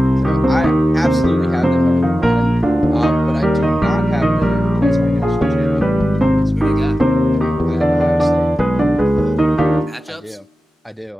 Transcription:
X:1
M:4/4
L:1/8
Q:1/4=151
K:Eb
V:1 name="Grand piano"
[C,Cc] [E,EG] [C,Cc] [E,EG]2 [C,Cc] [E,EG]2 | [C,Cc]2 [E,EF] [B,,B,B]2 [D,DF]2 [E,Ee]- | [E,Ee] [G,GB] [E,Ee] [G,GB]2 [E,Ee] [G,GB]2 | [_D,_D_d]2 [F,FA] [D,Dd]2 [G,G=B]2 [C,Cc] |
z [E,EG]2 [C,Cc]2 [E,EG]2 [D,Dd] | [D,Dd] [D,Dd]2 [^G,^G=B] [D,Dd] [G,GB]2 [E,Ee] | [E,B,DEFG] z6 z |]
V:2 name="Fretless electric bass" clef=bass
C,,3 E,,3 F,,2- | F,,3 B,,,2 D,, E,,2- | E,,3 B,,,3 B,,,2- | B,,,3 E,,2 =A,,, _A,,,2- |
A,,,3 E,,3 _F,,2- | _F,,3 =B,,,2 _D,, E,,2 | E,, z6 z |]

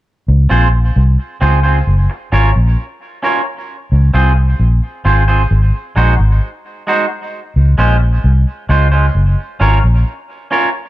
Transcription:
X:1
M:4/4
L:1/16
Q:1/4=66
K:Db
V:1 name="Clean electric guitar"
z2 [CFAc] z3 [CFAc] [CFAc] z2 [DFBd] z3 [DFBd] z | z2 [CFAc] z3 [CFAc] [CFAc] z2 [A,EGc] z3 [A,EGc] z | z2 [A,DFc] z3 [A,DFc] [A,DFc] z2 [DFBd] z3 [DFBd] z |]
V:2 name="Fingered electric bass" clef=bass
z D,, B,,,2 C,, z D,,2 G,,, z A,,, B,,, z4 | z D,, C,,2 B,,, z A,,,2 A,,, z B,,, A,,, z4 | z D,, B,,,2 C,, z D,,2 G,,, z A,,, B,,, z4 |]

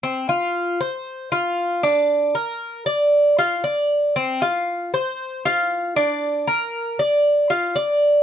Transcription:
X:1
M:4/4
L:1/8
Q:1/4=116
K:Bblyd
V:1 name="Cuban tres"
C F2 c2 F2 D- | D B2 d2 F d2 | C F2 c2 F2 D- | D B2 d2 F d2 |]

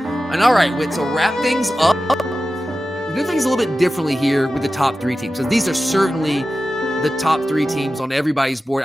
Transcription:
X:1
M:3/4
L:1/8
Q:1/4=67
K:C
V:1 name="Cello"
D2 B2 A2 | A2 G3 B, | C2 A2 G2 |]
V:2 name="Grand piano" clef=bass
F,, F, A, D ^F,, [C^F] | G,, G, C E G,, [B,D] | C,, E, G, C G, E, |]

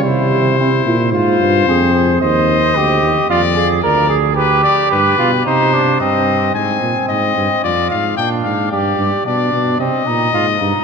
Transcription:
X:1
M:4/4
L:1/8
Q:1/4=111
K:Cphr
V:1 name="Trumpet"
c4 c4 | e4 =d2 d z | =B =d B2 c2 e2 | a2 e2 =d f g f |
=d2 d2 e4 |]
V:2 name="Flugelhorn"
=E2 E2 F2 A A | c2 G2 F A B A | G3 F E =D C2 | C4 F2 =D2 |
G2 =D2 C E F E |]
V:3 name="Euphonium"
G,2 C =E F2 C2 | z8 | z8 | z8 |
z8 |]
V:4 name="Bass trombone" clef=bass
C,3 B,, A,, G,, F,,2 | E,,2 =D,, E,, F,,2 D,,2- | =D,, z G,, =B,, C,2 G,,2 | A,, B,, A,, G,, F,, A,, B,, A,, |
G,, G,, =B,, B,, C, _B,, A,, G,, |]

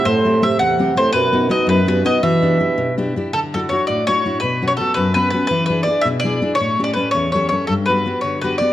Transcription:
X:1
M:6/8
L:1/16
Q:3/8=110
K:Em
V:1 name="Mandolin"
c4 e2 f4 c2 | B4 ^d2 B2 B2 d2 | e8 z4 | [K:D] A2 A2 c2 d2 c4 |
B3 c A2 B2 B2 B2 | B2 B2 d2 e2 d4 | c3 d B2 c2 c2 c2 | A2 B4 c2 B2 d2 |]
V:2 name="Nylon-string guitar"
A,,2 [A,CG]2 [A,CG]2 E,,2 [A,CG]2 [A,CG]2 | B,,2 [B,^DF]2 [B,DF]2 F,,2 [B,DF]2 [B,DF]2 | E,2 [DEG]2 [DEG]2 B,,2 [DEG]2 [DEG]2 | [K:D] D,2 [DEF]2 [DEF]2 A,,2 [DEF]2 [DEF]2 |
B,,2 [B,CF]2 [B,CF]2 F,,2 [B,CF]2 [B,CF]2 | E,2 [DE^G]2 [DEG]2 B,,2 [DEG]2 [DEG]2 | A,,2 [CGA]2 [CGA]2 E,,2 [CGA]2 [CGA]2 | G,,2 [B,FG]2 [B,FG]2 D,2 [B,FG]2 [B,FG]2 |]
V:3 name="Bassoon" clef=bass
A,,4 C,2 C,4 A,,2 | F,,4 B,,2 F,,2 G,,2 B,,2 | B,,8 z4 | [K:D] z12 |
z12 | z12 | z12 | z12 |]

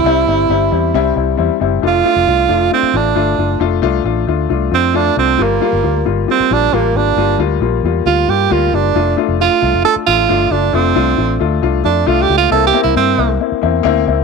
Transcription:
X:1
M:4/4
L:1/16
Q:1/4=135
K:F
V:1 name="Tenor saxophone"
E12 z4 | F8 C2 D6 | z8 z2 C2 D2 C2 | B,6 z2 C2 D2 B,2 D2- |
D2 z6 F2 G2 F2 D2- | D2 z2 F4 A2 F4 D2 | C6 z4 D2 (3F2 G2 F2 | (3A2 G2 E2 C4 z8 |]
V:2 name="Grand piano"
[G,CE]2 [G,CE]2 [G,CE]2 [G,CE]2 [G,CE]2 [G,CE]2 [G,CE]2 [G,CE]2 | [A,DF]2 [A,DF]2 [A,DF]2 [A,DF]2 [A,DF]2 [A,DF]2 [A,DF]2 [A,DF]2 | [A,DF]2 [A,DF]2 [A,DF]2 [A,DF]2 [A,DF]2 [A,DF]2 [A,DF]2 [A,DF]2 | [G,B,F]2 [G,B,F]2 [G,B,F]2 [G,B,F]2 [G,B,F]2 [G,B,F]2 [G,B,F]2 [G,B,F]2 |
[G,B,F]2 [G,B,F]2 [G,B,F]2 [G,B,F]2 [G,B,F]2 [G,B,F]2 [G,B,F]2 [G,B,F]2 | [A,DF]2 [A,DF]2 [A,DF]2 [A,DF]2 [A,DF]2 [A,DF]2 [A,DF]2 [A,DF]2 | [A,DF]2 [A,DF]2 [A,DF]2 [A,DF]2 [A,DF]2 [A,DF]2 [A,DF]2 [A,DF]2 | [B,CE]2 [B,CE]2 [B,CE]2 [B,CE]2 [B,CE]2 [B,CE]2 [B,CE]2 [B,CE]2 |]
V:3 name="Fingered electric bass" clef=bass
C,,2 G,,,2 G,,,2 E,,2 C,,2 C,,2 E,, z _G,,,2 | F,,,2 z F,,, C,,2 F,,,2 z2 A,,,2 G,,,2 _G,,,2 | F,,,2 C,,2 A,,,2 D,,2 C,,2 F,,4 C,,2 | G,,,2 z G,,, D,,2 G,,,2 z2 B,,,2 A,,,2 _A,,,2 |
G,,,2 D,,2 B,,,2 E,,2 D,,2 G,,2 D,,2 _G,,,2 | F,,,2 z F,,,2 z C,, F,,, z2 A,,,2 G,,,2 _G,,,2 | F,,,2 C,,2 A,,,2 D,,2 C,,2 F,,2 C,,2 _D,,2 | C,,2 z C,, G,,2 C,,2 z2 E,,2 D,,2 _D,,2 |]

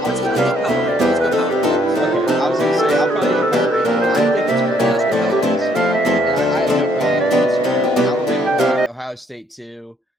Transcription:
X:1
M:4/4
L:1/8
Q:"Swing" 1/4=190
K:C
V:1 name="Clarinet"
z g f _e =e d c B | A G F E _E F (3E D ^F | G A B _A (3=A B A G A | _B c d _e =e d _d e |
d G z _e f =e3 | z3 c _e d3 | z4 z g f _e |]
V:2 name="Steel-string acoustic guitar"
[C,G,B,EG] [B,EG] [C,G,B,EG] z [C,G,B,EG] z [C,G,B,EG] z | [F,C_EA] [CEA] [F,CEA] z [F,CEA] z [F,CEA] z | [E,B,DG] [B,DG] [E,B,DG] z [E,B,DG] z [E,B,DG] z | [D,F,_B,DG] [B,DG] [D,F,B,DG] z [C,G,B,EG] z [C,G,B,EG] z |
[F,A,CEA] [CEA] [F,A,CEA] z [F,A,CEA] z [F,A,CEA] z | [D,F,CDA] [CDA] [D,F,CDA] z [D,F,B,DG] z [D,F,B,DG] z | [C,G,B,EG] [B,EG] [C,G,B,EG] z [C,G,B,EG] z [C,G,B,EG] z |]
V:3 name="Steel-string acoustic guitar"
[C,G,B,EG] z [C,G,B,EG] z [C,G,B,EG] z [C,G,B,EG] z | [F,C_EA] z [F,CEA] z [F,CEA] z [F,CEA] z | [E,G,DEB] z [E,G,DEB] z [E,G,DEB] z [E,G,DEB] z | [D,F,_B,DG] z [D,F,B,DG] z [C,G,B,EG] z [C,G,B,EG] z |
[F,CEA] z [F,CEA] z [F,CEA] z [F,CEA] z | [D,F,CDA] z [D,F,CDA] z [D,F,B,DG] z [D,F,B,DG] z | [C,G,B,EG] z [C,G,B,EG] z [C,G,B,EG] z [C,G,B,EG] z |]
V:4 name="Bassoon" clef=bass
C,,2 _D,,2 =D,,2 E,,2 | F,, F,, G,,2 A,,2 C,2 | E,2 D,2 C,2 B,,2 | _B,,2 D,2 C,2 B,,2 |
A,,2 G,,2 F,,2 E,,2 | D,,2 F,,2 G,,2 B,,2 | C,2 B,,2 D,2 C,2 |]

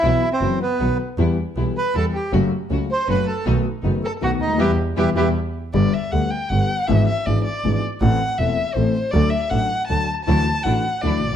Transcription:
X:1
M:3/4
L:1/16
Q:1/4=158
K:Em
V:1 name="Violin"
E3 C3 B,4 z2 | z6 B2 A2 G2 | z6 c2 B2 A2 | z6 A2 F2 ^D2 |
G2 z2 G2 G2 z4 | [K:G] d2 e2 f2 g2 f4 | e2 e2 d2 d4 z2 | f4 e4 c4 |
d2 e2 f4 a3 z | a4 f4 d4 |]
V:2 name="Bandoneon"
[Ee]3 [Cc]3 [B,B]4 z2 | z6 [Bb]2 [Aa]2 [Gg]2 | z6 [cc']2 [Bb]2 [Aa]2 | z6 [Aa]2 [Ff]2 [^D^d]2 |
[GBe]2 z2 [GBe]2 [GBe]2 z4 | [K:G] z12 | z12 | z12 |
z12 | z12 |]
V:3 name="String section"
[F,B,E]2 z2 [F,B,E]2 z2 [F,B,^D]2 z2 | [G,B,E]2 z2 [G,B,E]2 z2 [G,B,E]2 z2 | [A,^CF]2 z2 [A,CF]2 z2 [A,CF]2 z2 | [A,B,^D]2 z2 [A,B,D]2 z2 [A,B,D]2 z2 |
[G,B,E]2 z2 [G,B,E]2 [G,B,E]2 z4 | [K:G] z12 | z12 | z12 |
z12 | [F,DE]2 z2 [F,DE]2 z2 [F,DE]2 z2 |]
V:4 name="Grand piano" clef=bass
[B,,,B,,E,F,B,F]2 z2 [F,,,F,,E,F,B,F]2 z2 [B,,,B,,^D,F,B,F]2 z2 | [E,,E,G,B,G]2 z2 [B,,,B,,E,G,B,G]2 z2 [E,,E,G,B,G]2 z2 | [F,,^C,F,A,F]2 z2 [^C,,C,F,A,F]2 z2 [F,,C,F,A,F]2 z2 | [B,,,B,,^D,A,B,F]2 z2 [F,,,F,,D,A,B,F]2 z2 [B,,,B,,D,A,B,F]2 z/2 ^C,,/2 =D,,/2 ^D,,/2 |
[B,,E,G,]2 z2 [B,,E,G,]2 [B,,E,G,]2 z4 | [K:G] [G,,,G,,D,G,B,G]2 z2 [D,,D,G,B,G]2 z2 [G,,,G,,D,G,B,G]2 z2 | [^G,,,^G,,E,B,D^G]2 z2 [G,,,G,,E,B,DG]2 z2 [G,,,G,,E,B,DG]2 z2 | [A,,,A,,E,A,CA]2 z2 [E,,,E,,E,A,CA]2 z2 [A,,,A,,E,A,CA]2 z2 |
[D,,D,F,A,DA]2 z2 [A,,,A,,F,A,DA]2 z2 [D,,D,F,A,DA]2 z2 | [D,,D,E,A,DF]2 z2 [A,,,A,,E,A,DF]2 z2 [D,,D,E,A,DF]2 z/2 A,,,/2 z |]
V:5 name="Double bass" clef=bass
B,,,2 z2 F,,,2 z2 B,,,2 z2 | E,,2 z2 B,,,2 z2 E,,2 z2 | F,,,2 z2 ^C,,2 z2 F,,,2 z2 | B,,,2 z2 F,,,2 z2 B,,,2 D,,2 |
E,,2 z2 E,,2 E,,2 z4 | [K:G] G,,,2 z2 D,,2 z2 G,,,2 z2 | ^G,,,2 z2 G,,,2 z2 G,,,2 z2 | A,,,2 z2 E,,,2 z2 A,,,2 z2 |
D,,2 z2 A,,,2 z2 D,,2 z2 | D,,2 z2 A,,,2 z2 D,,2 _B,,,2 |]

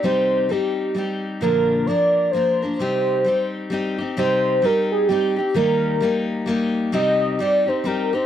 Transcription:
X:1
M:3/4
L:1/8
Q:"Swing" 1/4=131
K:Cm
V:1 name="Soft synth lead"
c2 G3 z | B2 d2 c2 | c4- c z | c2 B A G G |
B4- B z | e2 d c B c |]
V:2 name="Steel-string acoustic guitar"
[C,G,CEG]2 [G,CEG]2 [G,CEG]2 | [B,,D,F,B,DB]2 [F,B,DB]2 [F,B,DB] [F,B,DB] | [C,G,CEG]2 [G,CEG]2 [G,CEG] [CEG] | [C,G,CEG]2 [G,CEG]2 [G,CEG] [CEG] |
[E,G,B,EG]2 [G,B,EG]2 [G,B,EG]2 | [C,G,CEG]2 [G,CEG] [CEG] [G,CEG] [CEG] |]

